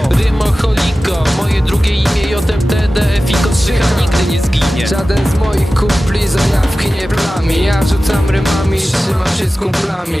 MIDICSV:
0, 0, Header, 1, 4, 480
1, 0, Start_track
1, 0, Tempo, 365854
1, 58, Time_signature, 4, 2, 24, 8
1, 11490, End_track
2, 0, Start_track
2, 0, Title_t, "Ambient pad"
2, 0, Program_c, 0, 92
2, 52, Note_on_c, 0, 65, 74
2, 53, Note_on_c, 0, 58, 80
2, 53, Note_on_c, 0, 70, 74
2, 57, Note_on_c, 0, 73, 89
2, 7682, Note_off_c, 0, 65, 0
2, 7683, Note_off_c, 0, 58, 0
2, 7683, Note_off_c, 0, 70, 0
2, 7685, Note_off_c, 0, 73, 0
2, 7737, Note_on_c, 0, 71, 91
2, 7741, Note_on_c, 0, 70, 76
2, 7742, Note_on_c, 0, 56, 83
2, 7743, Note_on_c, 0, 63, 73
2, 11490, Note_off_c, 0, 56, 0
2, 11490, Note_off_c, 0, 63, 0
2, 11490, Note_off_c, 0, 70, 0
2, 11490, Note_off_c, 0, 71, 0
2, 11490, End_track
3, 0, Start_track
3, 0, Title_t, "Detuned saw bass"
3, 0, Program_c, 1, 39
3, 56, Note_on_c, 1, 34, 101
3, 1242, Note_off_c, 1, 34, 0
3, 1259, Note_on_c, 1, 37, 81
3, 1723, Note_off_c, 1, 37, 0
3, 2220, Note_on_c, 1, 37, 104
3, 3765, Note_off_c, 1, 37, 0
3, 3900, Note_on_c, 1, 34, 98
3, 5084, Note_off_c, 1, 34, 0
3, 5097, Note_on_c, 1, 37, 76
3, 5562, Note_off_c, 1, 37, 0
3, 6060, Note_on_c, 1, 37, 100
3, 7501, Note_on_c, 1, 29, 91
3, 7521, Note_off_c, 1, 37, 0
3, 7720, Note_off_c, 1, 29, 0
3, 7740, Note_on_c, 1, 32, 102
3, 8924, Note_off_c, 1, 32, 0
3, 8944, Note_on_c, 1, 34, 78
3, 9406, Note_off_c, 1, 34, 0
3, 9900, Note_on_c, 1, 35, 108
3, 11445, Note_off_c, 1, 35, 0
3, 11490, End_track
4, 0, Start_track
4, 0, Title_t, "Drums"
4, 55, Note_on_c, 9, 36, 121
4, 55, Note_on_c, 9, 42, 86
4, 178, Note_on_c, 9, 45, 82
4, 186, Note_off_c, 9, 36, 0
4, 186, Note_off_c, 9, 42, 0
4, 295, Note_on_c, 9, 42, 64
4, 309, Note_off_c, 9, 45, 0
4, 427, Note_off_c, 9, 42, 0
4, 535, Note_on_c, 9, 42, 86
4, 666, Note_off_c, 9, 42, 0
4, 775, Note_on_c, 9, 36, 110
4, 776, Note_on_c, 9, 42, 72
4, 776, Note_on_c, 9, 45, 57
4, 906, Note_off_c, 9, 36, 0
4, 907, Note_off_c, 9, 42, 0
4, 907, Note_off_c, 9, 45, 0
4, 1014, Note_on_c, 9, 38, 119
4, 1014, Note_on_c, 9, 42, 84
4, 1138, Note_on_c, 9, 45, 38
4, 1146, Note_off_c, 9, 38, 0
4, 1146, Note_off_c, 9, 42, 0
4, 1255, Note_off_c, 9, 45, 0
4, 1255, Note_on_c, 9, 42, 31
4, 1255, Note_on_c, 9, 45, 56
4, 1334, Note_off_c, 9, 42, 0
4, 1334, Note_on_c, 9, 42, 44
4, 1378, Note_on_c, 9, 36, 64
4, 1379, Note_on_c, 9, 38, 38
4, 1386, Note_off_c, 9, 45, 0
4, 1419, Note_off_c, 9, 42, 0
4, 1419, Note_on_c, 9, 42, 57
4, 1499, Note_off_c, 9, 42, 0
4, 1499, Note_on_c, 9, 42, 86
4, 1509, Note_off_c, 9, 36, 0
4, 1511, Note_off_c, 9, 38, 0
4, 1630, Note_off_c, 9, 42, 0
4, 1741, Note_on_c, 9, 42, 38
4, 1872, Note_off_c, 9, 42, 0
4, 1977, Note_on_c, 9, 36, 120
4, 1979, Note_on_c, 9, 42, 85
4, 2097, Note_on_c, 9, 45, 79
4, 2108, Note_off_c, 9, 36, 0
4, 2110, Note_off_c, 9, 42, 0
4, 2216, Note_on_c, 9, 42, 64
4, 2228, Note_off_c, 9, 45, 0
4, 2347, Note_off_c, 9, 42, 0
4, 2455, Note_on_c, 9, 42, 84
4, 2586, Note_off_c, 9, 42, 0
4, 2696, Note_on_c, 9, 42, 72
4, 2696, Note_on_c, 9, 45, 54
4, 2698, Note_on_c, 9, 36, 113
4, 2827, Note_off_c, 9, 42, 0
4, 2827, Note_off_c, 9, 45, 0
4, 2829, Note_off_c, 9, 36, 0
4, 2933, Note_on_c, 9, 38, 119
4, 2933, Note_on_c, 9, 42, 84
4, 3065, Note_off_c, 9, 38, 0
4, 3065, Note_off_c, 9, 42, 0
4, 3176, Note_on_c, 9, 42, 72
4, 3179, Note_on_c, 9, 36, 63
4, 3298, Note_on_c, 9, 38, 40
4, 3307, Note_off_c, 9, 42, 0
4, 3310, Note_off_c, 9, 36, 0
4, 3416, Note_on_c, 9, 42, 86
4, 3430, Note_off_c, 9, 38, 0
4, 3548, Note_off_c, 9, 42, 0
4, 3657, Note_on_c, 9, 42, 38
4, 3659, Note_on_c, 9, 36, 111
4, 3788, Note_off_c, 9, 42, 0
4, 3790, Note_off_c, 9, 36, 0
4, 3896, Note_on_c, 9, 42, 84
4, 3899, Note_on_c, 9, 36, 122
4, 4021, Note_on_c, 9, 45, 79
4, 4027, Note_off_c, 9, 42, 0
4, 4031, Note_off_c, 9, 36, 0
4, 4140, Note_on_c, 9, 42, 64
4, 4152, Note_off_c, 9, 45, 0
4, 4271, Note_off_c, 9, 42, 0
4, 4377, Note_on_c, 9, 42, 87
4, 4508, Note_off_c, 9, 42, 0
4, 4617, Note_on_c, 9, 42, 69
4, 4617, Note_on_c, 9, 45, 53
4, 4619, Note_on_c, 9, 36, 116
4, 4748, Note_off_c, 9, 42, 0
4, 4748, Note_off_c, 9, 45, 0
4, 4750, Note_off_c, 9, 36, 0
4, 4980, Note_on_c, 9, 45, 38
4, 5097, Note_off_c, 9, 45, 0
4, 5097, Note_on_c, 9, 42, 70
4, 5097, Note_on_c, 9, 45, 52
4, 5220, Note_on_c, 9, 36, 64
4, 5223, Note_on_c, 9, 38, 39
4, 5228, Note_off_c, 9, 42, 0
4, 5228, Note_off_c, 9, 45, 0
4, 5338, Note_on_c, 9, 42, 84
4, 5352, Note_off_c, 9, 36, 0
4, 5354, Note_off_c, 9, 38, 0
4, 5469, Note_off_c, 9, 42, 0
4, 5580, Note_on_c, 9, 42, 37
4, 5711, Note_off_c, 9, 42, 0
4, 5818, Note_on_c, 9, 42, 80
4, 5819, Note_on_c, 9, 36, 123
4, 5938, Note_on_c, 9, 45, 73
4, 5949, Note_off_c, 9, 42, 0
4, 5950, Note_off_c, 9, 36, 0
4, 6057, Note_on_c, 9, 42, 60
4, 6069, Note_off_c, 9, 45, 0
4, 6188, Note_off_c, 9, 42, 0
4, 6297, Note_on_c, 9, 42, 80
4, 6428, Note_off_c, 9, 42, 0
4, 6540, Note_on_c, 9, 36, 114
4, 6540, Note_on_c, 9, 42, 68
4, 6540, Note_on_c, 9, 45, 52
4, 6671, Note_off_c, 9, 36, 0
4, 6671, Note_off_c, 9, 42, 0
4, 6671, Note_off_c, 9, 45, 0
4, 6780, Note_on_c, 9, 38, 122
4, 6780, Note_on_c, 9, 42, 77
4, 6911, Note_off_c, 9, 38, 0
4, 6911, Note_off_c, 9, 42, 0
4, 7020, Note_on_c, 9, 36, 63
4, 7020, Note_on_c, 9, 42, 67
4, 7138, Note_on_c, 9, 38, 37
4, 7151, Note_off_c, 9, 36, 0
4, 7151, Note_off_c, 9, 42, 0
4, 7256, Note_on_c, 9, 42, 81
4, 7269, Note_off_c, 9, 38, 0
4, 7387, Note_off_c, 9, 42, 0
4, 7495, Note_on_c, 9, 42, 35
4, 7495, Note_on_c, 9, 45, 35
4, 7499, Note_on_c, 9, 36, 115
4, 7627, Note_off_c, 9, 42, 0
4, 7627, Note_off_c, 9, 45, 0
4, 7630, Note_off_c, 9, 36, 0
4, 7737, Note_on_c, 9, 42, 77
4, 7739, Note_on_c, 9, 36, 118
4, 7861, Note_on_c, 9, 45, 77
4, 7869, Note_off_c, 9, 42, 0
4, 7870, Note_off_c, 9, 36, 0
4, 7978, Note_on_c, 9, 42, 57
4, 7992, Note_off_c, 9, 45, 0
4, 8109, Note_off_c, 9, 42, 0
4, 8220, Note_on_c, 9, 42, 78
4, 8351, Note_off_c, 9, 42, 0
4, 8458, Note_on_c, 9, 36, 109
4, 8462, Note_on_c, 9, 42, 65
4, 8462, Note_on_c, 9, 45, 52
4, 8589, Note_off_c, 9, 36, 0
4, 8593, Note_off_c, 9, 42, 0
4, 8593, Note_off_c, 9, 45, 0
4, 8701, Note_on_c, 9, 38, 120
4, 8701, Note_on_c, 9, 42, 74
4, 8825, Note_on_c, 9, 45, 36
4, 8832, Note_off_c, 9, 38, 0
4, 8832, Note_off_c, 9, 42, 0
4, 8945, Note_off_c, 9, 45, 0
4, 8945, Note_on_c, 9, 42, 65
4, 8945, Note_on_c, 9, 45, 52
4, 9059, Note_on_c, 9, 36, 63
4, 9065, Note_on_c, 9, 38, 38
4, 9076, Note_off_c, 9, 42, 0
4, 9076, Note_off_c, 9, 45, 0
4, 9185, Note_on_c, 9, 42, 80
4, 9191, Note_off_c, 9, 36, 0
4, 9197, Note_off_c, 9, 38, 0
4, 9316, Note_off_c, 9, 42, 0
4, 9425, Note_on_c, 9, 42, 36
4, 9556, Note_off_c, 9, 42, 0
4, 9659, Note_on_c, 9, 36, 113
4, 9664, Note_on_c, 9, 42, 77
4, 9782, Note_on_c, 9, 45, 77
4, 9791, Note_off_c, 9, 36, 0
4, 9795, Note_off_c, 9, 42, 0
4, 9899, Note_on_c, 9, 42, 59
4, 9914, Note_off_c, 9, 45, 0
4, 10030, Note_off_c, 9, 42, 0
4, 10139, Note_on_c, 9, 42, 77
4, 10270, Note_off_c, 9, 42, 0
4, 10380, Note_on_c, 9, 36, 107
4, 10383, Note_on_c, 9, 42, 64
4, 10383, Note_on_c, 9, 45, 52
4, 10511, Note_off_c, 9, 36, 0
4, 10514, Note_off_c, 9, 42, 0
4, 10514, Note_off_c, 9, 45, 0
4, 10623, Note_on_c, 9, 38, 113
4, 10623, Note_on_c, 9, 42, 74
4, 10754, Note_off_c, 9, 38, 0
4, 10754, Note_off_c, 9, 42, 0
4, 10859, Note_on_c, 9, 36, 59
4, 10862, Note_on_c, 9, 42, 65
4, 10984, Note_on_c, 9, 38, 36
4, 10991, Note_off_c, 9, 36, 0
4, 10993, Note_off_c, 9, 42, 0
4, 11102, Note_on_c, 9, 42, 79
4, 11115, Note_off_c, 9, 38, 0
4, 11233, Note_off_c, 9, 42, 0
4, 11340, Note_on_c, 9, 36, 103
4, 11342, Note_on_c, 9, 42, 35
4, 11471, Note_off_c, 9, 36, 0
4, 11474, Note_off_c, 9, 42, 0
4, 11490, End_track
0, 0, End_of_file